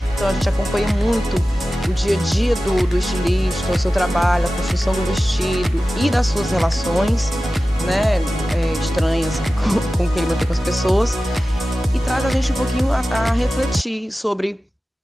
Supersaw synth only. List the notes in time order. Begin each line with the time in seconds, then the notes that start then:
Already playing: E3 B3 C#4 G#4 F#5
0.17 E3 B3 C#4 G#4 B4
0.41 E3 B3 C#4 G#4 C#5
0.65 E3 B3 C#4 G#4 F#5
0.77 E3 B3 C#4 G#4 F#5
1.01 E3 B3 C#4 G#4 C#5
1.13 E3 B3 C#4 G#4 B4
1.37 E3 B3 C#4 G#4 E5
1.60 E3 B3 C#4 G#4 B4
1.72 E3 B3 C#4 G#4 F#5
1.84 E3 B3
2.08 E3 B3 C#4 G#4 B4
2.32 F#3 A3 C#4 G#4 C#5
2.55 F#3 A3 C#4 G#4 E5
2.67 F#3 A3 C#4 G#4 E5
2.91 F#3 A3 C#4 G#4 C#5
3.03 F#3 A3 C#4 G#4 B4
3.27 F#3 A3 C#4 G#4 D#5
3.51 F#3 A3 C#4 G#4 B4
3.63 F#3 A3 C#4 G#4 E5
3.98 F#3 A3 C#4 G#4 B4
4.22 F#3 A3 C#4 G#4 C#5
4.46 F#3 A3 C#4 G#4 E5
4.58 F#3 A3 C#4 G#4 E5
4.82 F#3 A3 C#4 G#4 C#5
4.94 F#3 A3 C#4 G#4 B4
5.17 F#3 A3 C#4 G#4 D#5
5.41 F#3 A3 C#4 G#4 D#5
5.77 F#3 A3 C#4 G#4 B4
6.01 F#3 A3 C#4 G#4 B4
6.13 B3 C#4 G#4 C#5
6.36 E3 B3 C#4 G#4 F#5
6.48 E3 B3 C#4 G#4 F#5
6.72 E3 B3 C#4 G#4 C#5
6.84 E3 B3 C#4 G#4 B4
7.08 E3 B3 C#4 G#4 E5
7.32 E3 B3 C#4 G#4 B4
7.44 E3 B3 C#4 G#4 F#5
7.56 E3 C#4 G#4
7.79 E3 B3 C#4 G#4 B4
8.03 E3 B3 C#4 G#4 C#5
8.27 E3 B3 C#4 G#4 F#5
8.39 E3 B3 C#4 G#4 F#5
8.63 E3 B3 C#4 G#4 C#5
8.75 E3 B3 C#4 G#4 B4
8.98 E3 B3 C#4 G#4 E5
9.22 E3 B3 C#4 G#4 B4
9.34 E3 B3 C#4 G#4 F#5
9.46 E3 B3 C#4 G#4
9.70 E3 B3 C#4 G#4 B4
9.94 F#3 B3 D#4 B4 D#5
10.17 F#3 B3 D#4 B4 G#5
10.29 F#3 B3 D#4 B4 G#5
10.53 F#3 B3 D#4 B4 D#5
10.65 F#3 B3 D#4 B4 C#5
10.89 F#3 B3 D#4 B4 F#5
11.13 F#3 B3 D#4 B4 C#5
11.25 F#3 B3 D#4 B4 G#5
11.36 F#3 B3 D#4 B4 G#5
11.60 F#3 B3 D#4 B4 C#5
11.84 B3 D#4 B4 D#5
12.08 F#3 B3 D#4 B4 G#5
12.20 F#3 B3 D#4 B4 G#5
12.44 F#3 B3 D#4 B4 D#5
12.56 F#3 B3 D#4 B4 C#5
12.79 F#3 B3 D#4 B4 F#5
13.03 F#3 B3 D#4 B4 F#5
13.39 F#3 B3 D#4 B4 C#5
13.63 F#3 B3 D#4 B4 C#5
13.75 E3 B3 C#4 G#4